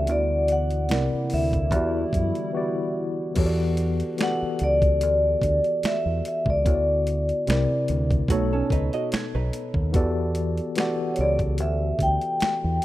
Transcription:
0.00 0.10 A4 medium
0.00 0.11 E5 medium
0.00 0.86 F#5 medium
0.07 0.92 D2 medium
0.07 0.90 D3 medium
0.07 0.89 E3 medium
0.07 0.89 B3 medium
0.07 0.90 B3 medium
0.07 0.89 E4 medium
0.07 0.91 F#4 medium
0.07 0.52 D5 medium
0.07 closed hi-hat medium
0.11 0.92 D5 medium
0.48 1.35 F#5 medium
0.48 closed hi-hat medium
0.71 closed hi-hat soft
0.89 1.08 C2 loud
0.89 1.64 C3 medium
0.89 3.34 D3 medium
0.89 1.71 A#3 medium
0.89 1.64 C4 medium
0.89 1.65 E4 medium
0.89 1.65 A#4 medium
0.89 1.66 D5 medium
0.89 finger snap medium
0.89 snare loud
0.89 closed hi-hat medium
1.30 1.71 D2 medium
1.30 open hi-hat soft
1.34 2.93 E5 medium
1.53 kick medium
1.53 closed hi-hat soft
1.71 2.04 E2 medium
1.71 2.46 E3 medium
1.71 3.35 G3 medium
1.71 2.47 B3 medium
1.71 3.35 E4 medium
1.71 2.47 F#4 medium
1.71 2.48 G4 medium
1.71 kick medium
1.71 closed hi-hat medium
1.76 2.48 D5 medium
2.13 2.31 F#2 medium
2.13 kick medium
2.13 closed hi-hat medium
2.35 closed hi-hat soft
2.53 3.28 E3 medium
2.53 3.28 B3 medium
2.53 3.29 F#4 medium
2.53 3.30 G4 medium
2.57 3.30 D5 medium
3.35 4.01 E2 medium
3.35 4.10 E3 medium
3.35 4.11 B3 medium
3.35 4.11 F#4 medium
3.35 4.12 G4 medium
3.35 4.12 A4 medium
3.35 kick medium
3.35 closed hi-hat medium
3.35 crash medium
3.39 3.45 C#5 medium
3.46 4.16 D5 medium
3.77 closed hi-hat medium
4.00 closed hi-hat soft
4.17 5.67 E3 medium
4.17 5.67 B3 medium
4.17 5.68 F#4 medium
4.17 5.68 G4 medium
4.17 5.69 A4 medium
4.17 finger snap medium
4.17 snare loud
4.17 closed hi-hat medium
4.21 5.69 D5 medium
4.21 4.63 F#5 loud
4.42 muted fingered electric bass stroke soft
4.59 5.03 C#2 medium
4.59 closed hi-hat medium
4.63 5.89 D5 medium
4.82 kick medium
4.82 closed hi-hat soft
5.01 5.34 D2 medium
5.01 closed hi-hat medium
5.42 5.59 D2 medium
5.42 kick medium
5.42 closed hi-hat medium
5.64 closed hi-hat soft
5.83 6.23 E5 medium
5.83 finger snap medium
5.83 muted fingered electric bass stroke soft
5.83 snare loud
5.83 closed hi-hat medium
6.06 6.20 E2 medium
6.25 6.49 E5 medium
6.25 closed hi-hat medium
6.46 6.67 C#2 medium
6.46 kick medium
6.50 8.09 D5 medium
6.64 7.30 D2 medium
6.64 7.39 D3 medium
6.64 7.40 B3 medium
6.64 7.40 E4 soft
6.64 7.41 F#4 medium
6.64 kick loud
6.64 closed hi-hat medium
6.68 6.74 C#5 medium
6.75 7.45 D5 medium
7.07 closed hi-hat medium
7.29 closed hi-hat soft
7.47 7.65 C2 loud
7.47 8.29 C3 medium
7.47 8.30 C4 medium
7.47 8.30 E4 medium
7.47 8.31 A#4 medium
7.47 finger snap medium
7.47 snare loud
7.47 closed hi-hat medium
7.51 8.32 D5 medium
7.88 8.21 D2 medium
7.88 closed hi-hat medium
8.11 kick medium
8.11 closed hi-hat soft
8.28 8.61 B1 medium
8.28 9.78 B2 medium
8.28 8.52 A3 medium
8.28 9.78 B3 medium
8.28 9.79 D#4 medium
8.28 8.51 F#4 medium
8.28 9.80 A4 medium
8.28 kick medium
8.28 closed hi-hat medium
8.32 9.80 C#5 medium
8.53 8.71 C#4 medium
8.53 8.71 A4 medium
8.70 8.88 C#2 medium
8.70 8.93 D#4 medium
8.70 8.92 B4 medium
8.70 kick medium
8.70 closed hi-hat medium
8.93 9.12 F#4 medium
8.93 9.12 D#5 medium
8.93 closed hi-hat soft
9.12 9.33 C#5 medium
9.12 finger snap medium
9.12 muted fingered electric bass stroke soft
9.12 snare loud
9.12 closed hi-hat medium
9.35 9.50 B1 medium
9.35 9.92 D#4 medium
9.35 9.92 B4 medium
9.53 closed hi-hat medium
9.74 9.95 D#2 medium
9.74 kick medium
9.92 10.59 E2 loud
9.92 10.68 E3 medium
9.92 10.68 B3 medium
9.92 10.68 F#4 medium
9.92 10.69 G4 medium
9.92 10.69 A4 medium
9.92 kick loud
9.92 closed hi-hat medium
9.96 10.70 D5 medium
10.35 closed hi-hat medium
10.57 closed hi-hat soft
10.75 12.25 E3 medium
10.75 12.25 B3 medium
10.75 12.26 F#4 medium
10.75 12.26 G4 medium
10.75 12.27 A4 medium
10.75 finger snap medium
10.75 snare loud
10.75 closed hi-hat medium
10.79 12.27 D5 medium
10.79 11.14 F#5 medium
11.14 11.19 C#5 medium
11.14 closed hi-hat medium
11.19 11.60 C#2 medium
11.19 11.39 D5 medium
11.39 kick medium
11.39 closed hi-hat soft
11.58 11.92 D2 medium
11.58 12.02 E5 medium
11.58 closed hi-hat medium
11.99 12.17 D2 medium
11.99 12.79 G5 medium
11.99 kick medium
11.99 closed hi-hat medium
12.21 closed hi-hat soft
12.40 finger snap medium
12.40 muted fingered electric bass stroke soft
12.40 snare loud
12.40 closed hi-hat medium
12.64 12.79 E2 medium

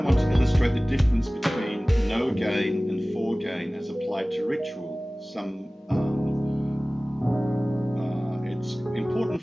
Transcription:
0.00 0.10 F3 medium
0.00 0.10 B3 medium
0.00 0.11 D#4 medium
0.04 2.27 F#3 medium
0.04 1.88 A#4 medium
0.10 1.20 G#1 loud
0.10 2.30 B3 medium
0.10 kick medium
0.10 closed hi-hat medium
0.16 2.33 D#4 medium
0.35 kick medium
0.55 kick medium
0.55 closed hi-hat medium
0.99 kick loud
0.99 closed hi-hat medium
1.26 1.44 G#4 medium
1.43 1.87 B4 medium
1.43 snare medium
1.43 clap medium
1.43 closed hi-hat medium
1.88 2.13 A#4 medium
1.88 kick medium
1.88 open hi-hat medium
2.15 2.57 G#4 medium
2.29 5.85 G#2 medium
2.29 5.87 F#3 medium
2.35 5.88 A#3 medium
2.35 5.90 B3 medium
2.35 3.06 F#4 medium
2.41 5.91 D#4 medium
3.06 3.90 G#4 medium
3.95 4.12 B4 medium
4.14 4.59 A#4 medium
4.59 5.44 D#5 medium
5.90 7.25 C#2 medium
5.90 7.26 F3 medium
5.90 7.26 G#3 medium
5.94 7.27 B3 medium
5.94 7.28 D#4 medium
7.21 9.36 B2 medium
7.21 9.36 F#3 medium
7.27 9.36 G#3 medium
7.27 9.36 C#4 medium
7.33 8.61 D#4 medium
8.86 9.04 G#4 medium
9.05 9.28 F#4 medium
9.29 9.36 D#4 medium

